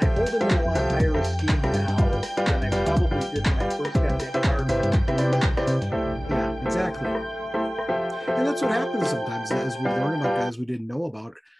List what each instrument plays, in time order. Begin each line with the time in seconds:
Already playing: string machine G5 G6
0.02 grand piano F3 F4 G4 A4 C5 E5, kick, closed hi-hat, shaker
0.16 fm bass F1, closed hi-hat
0.26 snare, open hi-hat, shaker
0.41 grand piano F3 F4 G4 A4 C5 E5, closed hi-hat
0.50 kick, snare, clap, closed hi-hat, shaker
0.65 fm bass F2
0.75 fm bass C2, grand piano F3 F4 G4 A4 C5 E5, open hi-hat, shaker
0.90 fm bass C2, closed hi-hat
1.00 kick, closed hi-hat, shaker
1.14 fm bass F2, grand piano F3 F4 G4 A4 C5 E5, cross-stick
1.25 open hi-hat, shaker
1.39 snare, closed hi-hat
1.49 kick, snare, clap, closed hi-hat, shaker
1.64 fm bass C2, grand piano G3 F4 G4 A4 C5 E5, cross-stick, closed hi-hat
1.74 fm bass G2, open hi-hat, shaker
1.88 fm bass G2, snare, closed hi-hat
1.98 grand piano G3 F4 G4 B4 D5 F5, kick, closed hi-hat, shaker
2.13 fm bass G1, closed hi-hat
2.23 cross-stick, open hi-hat
2.37 grand piano G3 F4 G4 B4 D5 F5, closed hi-hat
2.47 kick, snare, clap, closed hi-hat, shaker
2.62 fm bass G2, closed hi-hat
2.72 fm bass F1, grand piano G3 F4 G4 B4 D5 F5, snare, open hi-hat, shaker
2.87 fm bass D2, snare, closed hi-hat, shaker
2.97 kick, closed hi-hat, shaker
3.11 fm bass G1, grand piano G3 F4 G4 B4 D5 F5
3.21 open hi-hat, shaker
3.36 fm bass G1, closed hi-hat
3.46 kick, snare, clap, closed hi-hat, shaker
3.60 grand piano G3 F4 G4 B4 D5 F5, closed hi-hat
3.71 open hi-hat, shaker
3.85 cross-stick, closed hi-hat
3.95 grand piano C3 E4 G4 B4 C5 E5, kick, closed hi-hat, shaker
4.10 fm bass C2, closed hi-hat
4.20 cross-stick, snare, open hi-hat, shaker
4.34 grand piano C3 E4 G4 B4 C5 E5, closed hi-hat
4.44 kick, snare, clap, closed hi-hat, shaker
4.59 fm bass C3, closed hi-hat
4.69 fm bass G1, grand piano C3 E4 G4 B4 C5 E5, open hi-hat, shaker
4.83 fm bass G2, closed hi-hat
4.93 kick, clap, closed hi-hat, shaker
5.08 fm bass C3, grand piano C3 E4 G4 B4 C5 E5, cross-stick, closed hi-hat
5.18 grand piano C3 E4 G4 B4 C5 D5, open hi-hat, shaker
5.32 grand piano C3 E4 G4 B4 C5 G5, closed hi-hat
5.42 fm bass C2, kick, snare, clap, closed hi-hat, shaker
5.57 grand piano C3 E4 G4 B4 C5 D5, cross-stick, closed hi-hat
5.67 fm bass C3, open hi-hat, shaker
5.82 fm bass G2, snare, closed hi-hat
5.92 grand piano A3 E4 G4 A4 C5 E5, analog synth pad A4, string machine G5 G6, impact
6.31 grand piano A3 E4 G4 A4 C5 E5, analog synth pad E5
6.36 analog synth pad C6
6.66 grand piano A3 E4 G4 A4 C5 E5, snare
7.05 grand piano A3 E4 G4 A4 C5 E5
7.15 cross-stick
7.54 grand piano A3 E4 G4 A4 C5 E5
7.78 cross-stick
7.88 grand piano F3 F4 G4 A4 C5 E5, analog synth pad F4
8.11 analog synth pad C5, snare
8.28 grand piano F3 F4 G4 A4 C5 E5
8.53 analog synth pad G5 A5
8.62 grand piano F3 F4 G4 A4 C5 E5
9.01 grand piano F3 F4 G4 A4 C5 E5
9.26 snare
9.50 grand piano G3 F4 G4 A4 C5 E5, cross-stick
9.61 analog synth pad G4
9.75 snare
9.83 grand piano G3 F4 G4 B4 D5 F5, analog synth pad D5
10.10 open hi-hat
10.24 grand piano G3 F4 G4 B4 D5 F5
10.29 analog synth pad B5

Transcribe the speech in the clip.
I hold him in a lot higher esteem now than I probably did when I first got that card. Where I'm like, who is this guy? Yeah, exactly. And that's what happens sometimes as we learn about guys we didn't know about,